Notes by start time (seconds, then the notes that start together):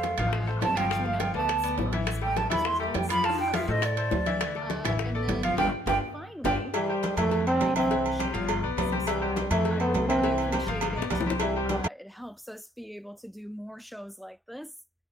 Already playing: F2 A3 A4 C5 F5
0.03 high bongo, high conga, high timbale, low timbale
0.18 A1 F3 F4 F5, high bongo, high conga, low conga, high timbale
0.33 high bongo, high conga
0.47 A3 A4 C5, high conga
0.61 G1 A5, high bongo, low bongo, high conga, high timbale, low timbale
0.76 F3 F4 F5 G5, high bongo, high conga, high timbale
0.90 F3 F4 F5, high bongo, high conga
1.06 F5, high bongo, high conga
1.20 F3 F4 F5 G5, high bongo, high conga, high timbale, low timbale
1.34 D2 B3 B4 D5 A5, high bongo, high conga
1.49 high bongo, high conga, high timbale
1.63 B3 B4 D5, high conga, high timbale
1.78 A1, high bongo, low bongo, high conga, low timbale
1.92 E3 E4 E5, high bongo, high conga, high timbale
2.07 high bongo, high conga, high timbale
2.22 G3 G4 A4 G5, high bongo, high conga
2.36 A5, high bongo, high conga, high timbale, low timbale
2.50 E2 E3 E4 E5 B5, high bongo, high conga, low conga, high timbale
2.65 C6, high bongo, high conga
2.80 G3 G4 A4 E5, high conga
2.94 F2 G5, high bongo, low bongo, high conga, high timbale, low timbale
3.09 F3 F4 F5 B5, high bongo, high conga, high timbale
3.23 F3 F4 F5 A5, high bongo
3.39 G5, high bongo, high conga
3.53 F3 F4 E5 F5, high bongo, high conga, high timbale, low timbale
3.68 A2 A3 A4 C5 D#5, high bongo, high conga
3.82 D5, high bongo, high conga, high timbale
3.97 A3 A4 C5, high conga, high timbale
4.11 D2, high bongo, low bongo, high conga, low timbale
4.26 E3 E4 E5, high bongo, high conga, high timbale
4.41 high bongo, high conga, high timbale
4.55 A3 A4 D5, high bongo, high conga
4.70 high bongo, high conga, high timbale, low timbale
4.84 A1 E3 E4 E5, high bongo, high conga, low conga, high timbale
4.99 high bongo, high conga, low conga
5.15 A3 A4 D5, high conga
5.28 G1, high bongo, low bongo, high conga, high timbale, low timbale
5.43 F3 F4 F5, high bongo, high conga, high timbale
5.57 G1 D4 F4 G4 G5, high bongo, low conga, high timbale
5.86 G1 D4 F4 G4 G5, high bongo, low conga, high timbale
6.44 G1 D4 F4 G4 G5, high bongo, low conga, high timbale
6.74 E3 G3 E4 E5, cowbell, high conga, low agogo
6.89 G3 G4 C5, high conga
7.03 cowbell, high conga, low timbale, low agogo
7.17 F2 E3 A3 E4 E5, cowbell, high conga, low conga, low agogo
7.31 cowbell, high conga
7.47 A3 C4 A4 C5, high conga, low agogo
7.61 C2, cowbell, high conga, low timbale, low agogo
7.76 E3 C4 E4 E5, high conga, low agogo
7.90 E3 E4 E5, cowbell, high conga
8.06 high conga, low agogo
8.19 G3 G4 C5, cowbell, high conga, low timbale, low agogo
8.33 G1 F3 F4 F5, cowbell, high conga
8.49 cowbell, high conga, low agogo
8.63 B1 B3 B4 D5, high conga
8.77 C2 B3 B4 D5, cowbell, high conga, low timbale, low agogo
8.92 G3 G4 C5, high conga
9.07 E3 G3 E4 E5, cowbell, high conga, low agogo
9.22 G3 G4 C5, high conga
9.36 cowbell, high conga, low timbale, low agogo
9.51 F2 E3 A3 E4 E5, cowbell, high conga, low conga, low agogo
9.65 cowbell, high conga
9.80 A3 B3 A4 C5, low agogo
9.94 C2, cowbell, high conga, low timbale, low agogo
10.08 E3 C4 E4 E5, high conga, low agogo
10.23 E3 E4 E5, cowbell, high conga
10.38 high conga, low agogo
10.52 G3 G4 C5, cowbell, high conga, low timbale, low agogo
10.67 G1 F3 F4 F5, cowbell, high conga
10.81 cowbell, high bongo, high conga, low agogo
10.96 B1 B3 B4 D5, high conga
11.02 high bongo
11.10 C2 B3 B4 D5, cowbell, high conga, low timbale, low agogo
11.21 low bongo
11.26 G3 G4 C5, high conga
11.30 low bongo
11.40 E3 G3 E4 E5, cowbell, high conga, low agogo
11.55 G3 G4 C5, high conga
11.69 G3, cowbell, high conga, low timbale, low agogo
11.84 F2, cowbell, high conga, low conga, low agogo